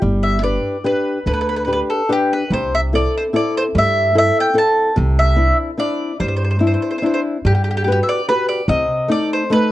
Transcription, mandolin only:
0, 0, Header, 1, 2, 480
1, 0, Start_track
1, 0, Key_signature, 0, "major"
1, 0, Tempo, 412088
1, 28, Time_signature, 3, 2, 24, 8
1, 11310, End_track
2, 0, Start_track
2, 0, Title_t, "Mandolin"
2, 0, Program_c, 0, 25
2, 268, Note_on_c, 0, 76, 89
2, 484, Note_off_c, 0, 76, 0
2, 507, Note_on_c, 0, 74, 85
2, 999, Note_off_c, 0, 74, 0
2, 1004, Note_on_c, 0, 71, 81
2, 1444, Note_off_c, 0, 71, 0
2, 1481, Note_on_c, 0, 71, 83
2, 1541, Note_off_c, 0, 71, 0
2, 1555, Note_on_c, 0, 71, 70
2, 1628, Note_off_c, 0, 71, 0
2, 1642, Note_on_c, 0, 71, 70
2, 1721, Note_off_c, 0, 71, 0
2, 1735, Note_on_c, 0, 71, 65
2, 1807, Note_off_c, 0, 71, 0
2, 1821, Note_on_c, 0, 71, 69
2, 1899, Note_off_c, 0, 71, 0
2, 1918, Note_on_c, 0, 71, 53
2, 1993, Note_off_c, 0, 71, 0
2, 2010, Note_on_c, 0, 71, 80
2, 2088, Note_off_c, 0, 71, 0
2, 2210, Note_on_c, 0, 69, 74
2, 2448, Note_off_c, 0, 69, 0
2, 2474, Note_on_c, 0, 67, 90
2, 2697, Note_off_c, 0, 67, 0
2, 2713, Note_on_c, 0, 71, 75
2, 2921, Note_off_c, 0, 71, 0
2, 2951, Note_on_c, 0, 72, 88
2, 3179, Note_off_c, 0, 72, 0
2, 3199, Note_on_c, 0, 76, 95
2, 3260, Note_off_c, 0, 76, 0
2, 3438, Note_on_c, 0, 74, 94
2, 3663, Note_off_c, 0, 74, 0
2, 3697, Note_on_c, 0, 72, 79
2, 3756, Note_off_c, 0, 72, 0
2, 3914, Note_on_c, 0, 74, 95
2, 4157, Note_off_c, 0, 74, 0
2, 4162, Note_on_c, 0, 72, 95
2, 4221, Note_off_c, 0, 72, 0
2, 4406, Note_on_c, 0, 76, 107
2, 4832, Note_off_c, 0, 76, 0
2, 4873, Note_on_c, 0, 76, 115
2, 5092, Note_off_c, 0, 76, 0
2, 5129, Note_on_c, 0, 79, 106
2, 5322, Note_off_c, 0, 79, 0
2, 5337, Note_on_c, 0, 81, 110
2, 5769, Note_off_c, 0, 81, 0
2, 6045, Note_on_c, 0, 76, 105
2, 6483, Note_off_c, 0, 76, 0
2, 6752, Note_on_c, 0, 74, 104
2, 7190, Note_off_c, 0, 74, 0
2, 7223, Note_on_c, 0, 72, 78
2, 7304, Note_off_c, 0, 72, 0
2, 7318, Note_on_c, 0, 72, 56
2, 7398, Note_off_c, 0, 72, 0
2, 7414, Note_on_c, 0, 72, 59
2, 7490, Note_off_c, 0, 72, 0
2, 7508, Note_on_c, 0, 72, 54
2, 7566, Note_off_c, 0, 72, 0
2, 7580, Note_on_c, 0, 72, 54
2, 7652, Note_off_c, 0, 72, 0
2, 7676, Note_on_c, 0, 72, 44
2, 7746, Note_off_c, 0, 72, 0
2, 7768, Note_on_c, 0, 72, 66
2, 7836, Note_off_c, 0, 72, 0
2, 7850, Note_on_c, 0, 72, 49
2, 7928, Note_off_c, 0, 72, 0
2, 7946, Note_on_c, 0, 72, 56
2, 8017, Note_off_c, 0, 72, 0
2, 8044, Note_on_c, 0, 72, 55
2, 8107, Note_off_c, 0, 72, 0
2, 8131, Note_on_c, 0, 72, 56
2, 8193, Note_off_c, 0, 72, 0
2, 8222, Note_on_c, 0, 72, 53
2, 8289, Note_off_c, 0, 72, 0
2, 8314, Note_on_c, 0, 72, 70
2, 8381, Note_off_c, 0, 72, 0
2, 8694, Note_on_c, 0, 67, 92
2, 8773, Note_off_c, 0, 67, 0
2, 8790, Note_on_c, 0, 67, 58
2, 8868, Note_off_c, 0, 67, 0
2, 8900, Note_on_c, 0, 67, 65
2, 8962, Note_off_c, 0, 67, 0
2, 8976, Note_on_c, 0, 67, 58
2, 9037, Note_off_c, 0, 67, 0
2, 9051, Note_on_c, 0, 67, 75
2, 9121, Note_off_c, 0, 67, 0
2, 9134, Note_on_c, 0, 67, 58
2, 9207, Note_off_c, 0, 67, 0
2, 9225, Note_on_c, 0, 67, 81
2, 9300, Note_off_c, 0, 67, 0
2, 9353, Note_on_c, 0, 76, 62
2, 9416, Note_off_c, 0, 76, 0
2, 9420, Note_on_c, 0, 74, 91
2, 9628, Note_off_c, 0, 74, 0
2, 9652, Note_on_c, 0, 71, 98
2, 9878, Note_off_c, 0, 71, 0
2, 9884, Note_on_c, 0, 74, 86
2, 10097, Note_off_c, 0, 74, 0
2, 10123, Note_on_c, 0, 75, 94
2, 10612, Note_off_c, 0, 75, 0
2, 10617, Note_on_c, 0, 74, 99
2, 10839, Note_off_c, 0, 74, 0
2, 10868, Note_on_c, 0, 72, 81
2, 11068, Note_off_c, 0, 72, 0
2, 11095, Note_on_c, 0, 71, 107
2, 11310, Note_off_c, 0, 71, 0
2, 11310, End_track
0, 0, End_of_file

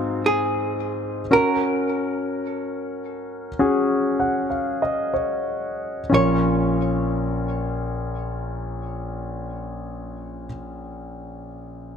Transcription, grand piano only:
0, 0, Header, 1, 2, 480
1, 0, Start_track
1, 0, Key_signature, -5, "minor"
1, 0, Tempo, 1090909
1, 577, Time_signature, 4, 2, 24, 8
1, 1068, Tempo, 1165049
1, 1548, Tempo, 1226994
1, 2028, Tempo, 1301518
1, 2508, Tempo, 1342282
1, 4598, End_track
2, 0, Start_track
2, 0, Title_t, "Grand piano"
2, 0, Program_c, 0, 0
2, 0, Control_c, 0, 64, 127
2, 0, Note_on_c, 0, 60, 52
2, 0, Note_on_c, 0, 63, 47
2, 0, Note_on_c, 0, 77, 57
2, 530, Note_off_c, 0, 60, 0
2, 531, Note_off_c, 0, 63, 0
2, 531, Note_off_c, 0, 77, 0
2, 575, Note_on_c, 0, 61, 52
2, 577, Note_on_c, 0, 66, 48
2, 578, Note_on_c, 0, 70, 60
2, 584, Control_c, 0, 64, 0
2, 670, Control_c, 0, 64, 127
2, 1497, Note_off_c, 0, 61, 0
2, 1498, Note_off_c, 0, 66, 0
2, 1499, Note_off_c, 0, 70, 0
2, 1548, Note_on_c, 0, 61, 56
2, 1549, Note_on_c, 0, 66, 53
2, 1550, Note_on_c, 0, 68, 64
2, 1784, Note_on_c, 0, 78, 44
2, 1896, Note_off_c, 0, 78, 0
2, 1903, Note_on_c, 0, 77, 40
2, 2018, Note_off_c, 0, 77, 0
2, 2029, Note_on_c, 0, 75, 45
2, 2137, Note_off_c, 0, 75, 0
2, 2145, Note_on_c, 0, 73, 44
2, 2458, Note_off_c, 0, 61, 0
2, 2458, Note_off_c, 0, 66, 0
2, 2459, Note_off_c, 0, 68, 0
2, 2492, Note_off_c, 0, 73, 0
2, 2499, Note_on_c, 0, 61, 54
2, 2506, Note_on_c, 0, 34, 50
2, 2506, Note_on_c, 0, 65, 47
2, 2512, Control_c, 0, 64, 0
2, 2513, Note_on_c, 0, 70, 54
2, 2583, Control_c, 0, 64, 127
2, 4049, Note_off_c, 0, 61, 0
2, 4057, Note_off_c, 0, 34, 0
2, 4057, Note_off_c, 0, 65, 0
2, 4064, Note_off_c, 0, 70, 0
2, 4598, End_track
0, 0, End_of_file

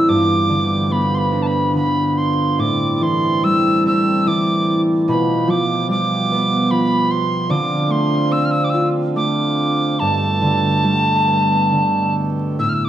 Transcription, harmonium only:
0, 0, Header, 1, 2, 480
1, 0, Start_track
1, 0, Tempo, 839161
1, 53, Time_signature, 3, 2, 24, 8
1, 1974, Tempo, 809717
1, 4854, Tempo, 837989
1, 6294, Tempo, 877193
1, 7422, End_track
2, 0, Start_track
2, 0, Title_t, "Harmonium"
2, 0, Program_c, 0, 20
2, 48, Note_on_c, 0, 53, 60
2, 48, Note_on_c, 0, 59, 60
2, 49, Note_on_c, 0, 67, 66
2, 1475, Note_off_c, 0, 53, 0
2, 1475, Note_off_c, 0, 59, 0
2, 1476, Note_off_c, 0, 67, 0
2, 1488, Note_on_c, 0, 60, 57
2, 1493, Note_on_c, 0, 55, 56
2, 1493, Note_on_c, 0, 69, 64
2, 2925, Note_off_c, 0, 60, 0
2, 2927, Note_off_c, 0, 55, 0
2, 2927, Note_off_c, 0, 69, 0
2, 2938, Note_on_c, 0, 59, 58
2, 2940, Note_on_c, 0, 53, 56
2, 2940, Note_on_c, 0, 67, 63
2, 2946, Note_on_c, 0, 47, 64
2, 4354, Note_off_c, 0, 59, 0
2, 4355, Note_off_c, 0, 53, 0
2, 4356, Note_off_c, 0, 67, 0
2, 4358, Note_off_c, 0, 47, 0
2, 4366, Note_on_c, 0, 50, 60
2, 4366, Note_on_c, 0, 60, 54
2, 4366, Note_on_c, 0, 65, 73
2, 5799, Note_off_c, 0, 50, 0
2, 5799, Note_off_c, 0, 60, 0
2, 5799, Note_off_c, 0, 65, 0
2, 5824, Note_on_c, 0, 47, 61
2, 5824, Note_on_c, 0, 67, 68
2, 5826, Note_on_c, 0, 57, 61
2, 7249, Note_off_c, 0, 47, 0
2, 7249, Note_off_c, 0, 67, 0
2, 7250, Note_off_c, 0, 57, 0
2, 7422, End_track
0, 0, End_of_file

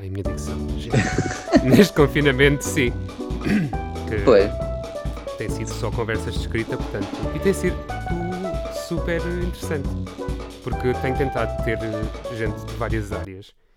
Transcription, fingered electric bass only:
0, 0, Header, 1, 2, 480
1, 0, Start_track
1, 0, Key_signature, 2, "major"
1, 0, Tempo, 436047
1, 277, Time_signature, 4, 2, 24, 8
1, 14583, End_track
2, 0, Start_track
2, 0, Title_t, "Fingered electric bass"
2, 0, Program_c, 0, 33
2, 278, Note_on_c, 0, 38, 81
2, 872, Note_off_c, 0, 38, 0
2, 997, Note_on_c, 0, 33, 69
2, 1195, Note_off_c, 0, 33, 0
2, 1238, Note_on_c, 0, 33, 81
2, 1436, Note_off_c, 0, 33, 0
2, 2197, Note_on_c, 0, 35, 89
2, 2791, Note_off_c, 0, 35, 0
2, 2922, Note_on_c, 0, 42, 66
2, 3118, Note_off_c, 0, 42, 0
2, 3160, Note_on_c, 0, 42, 85
2, 3357, Note_off_c, 0, 42, 0
2, 4116, Note_on_c, 0, 40, 84
2, 4710, Note_off_c, 0, 40, 0
2, 4835, Note_on_c, 0, 35, 73
2, 5034, Note_off_c, 0, 35, 0
2, 5084, Note_on_c, 0, 35, 85
2, 5279, Note_off_c, 0, 35, 0
2, 6044, Note_on_c, 0, 33, 80
2, 6635, Note_off_c, 0, 33, 0
2, 6760, Note_on_c, 0, 40, 73
2, 6956, Note_off_c, 0, 40, 0
2, 7007, Note_on_c, 0, 40, 80
2, 7200, Note_off_c, 0, 40, 0
2, 7963, Note_on_c, 0, 38, 79
2, 8553, Note_off_c, 0, 38, 0
2, 8683, Note_on_c, 0, 33, 73
2, 8878, Note_off_c, 0, 33, 0
2, 8916, Note_on_c, 0, 33, 84
2, 9114, Note_off_c, 0, 33, 0
2, 9879, Note_on_c, 0, 35, 92
2, 10471, Note_off_c, 0, 35, 0
2, 10599, Note_on_c, 0, 42, 75
2, 10795, Note_off_c, 0, 42, 0
2, 10841, Note_on_c, 0, 42, 83
2, 11037, Note_off_c, 0, 42, 0
2, 11801, Note_on_c, 0, 40, 95
2, 12392, Note_off_c, 0, 40, 0
2, 12524, Note_on_c, 0, 35, 68
2, 12719, Note_off_c, 0, 35, 0
2, 12759, Note_on_c, 0, 35, 80
2, 12956, Note_off_c, 0, 35, 0
2, 13718, Note_on_c, 0, 33, 83
2, 14311, Note_off_c, 0, 33, 0
2, 14437, Note_on_c, 0, 40, 71
2, 14583, Note_off_c, 0, 40, 0
2, 14583, End_track
0, 0, End_of_file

